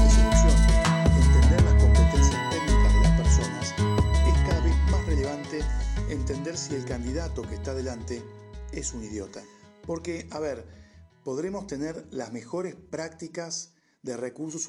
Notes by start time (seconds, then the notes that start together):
Already playing: G#1 B5
0.01 closed hi-hat
0.05 closed hi-hat
0.09 A3, closed hi-hat
0.13 closed hi-hat, shaker
0.18 closed hi-hat
0.32 G#1 E3, shaker
0.48 A3, closed hi-hat, shaker
0.56 shaker
0.62 shaker
0.68 E3, shaker
0.74 shaker
0.81 E3, shaker
0.85 clap, closed hi-hat, shaker
1.06 C#2, kick, shaker
1.11 shaker
1.18 C#3, shaker
1.23 closed hi-hat, shaker
1.35 shaker
1.42 A2, closed hi-hat, shaker
1.58 C#2 G#2, kick, shaker
1.79 shaker
1.95 E3, shaker
2.15 C#2 C#3, shaker
2.31 B2, shaker
2.51 C#4, shaker
2.68 G#1 G#2, shaker
2.89 shaker
3.04 E3, shaker
3.25 C#2 C#3, shaker
3.41 B2, shaker
3.62 C#4, shaker
3.77 G#2, shaker
3.98 C#2, kick, shaker
4.14 E3, shaker
4.34 C#3, shaker
4.51 C#2 B2, kick, shaker
4.71 C#4, shaker
4.87 G#2, shaker
5.08 C#2, shaker
5.23 E3, shaker
5.44 C#3, shaker
5.60 G#1 B2, shaker
5.80 C#4, shaker
5.96 G#2, shaker
6.17 C#2, shaker
6.33 E3, shaker
6.54 C#3, shaker
6.70 B2, shaker
6.90 C#2 C#4, kick
7.00 shaker
7.07 G#2, shaker
7.28 shaker
7.43 E2 G#3, kick, shaker
7.64 E3, shaker
7.76 shaker
7.80 B2, shaker
7.88 shaker
8.00 E2 G#4, shaker
8.17 G#2, shaker
8.39 shaker
8.53 B1 G#3, shaker
8.74 E3, shaker
8.90 B2, shaker
9.10 E2 G#4, shaker
9.26 G#2, shaker
9.48 shaker
9.63 G#3, shaker
9.83 E2 E3, kick, shaker
9.99 B2, shaker
10.20 G#4, shaker
10.36 E2 G#2, kick, shaker
10.59 shaker
10.73 G#3, kick, shaker
10.93 E2 E3, shaker
11.10 B2, shaker
11.30 G#4, shaker
11.46 B1 G#2, shaker
11.67 shaker
11.83 G#3, shaker
12.03 E2 E3, shaker
12.19 B2, shaker
12.40 G#4, shaker
12.56 G#2, shaker
12.76 E2, kick, shaker
12.92 G#3, shaker
13.13 E3, shaker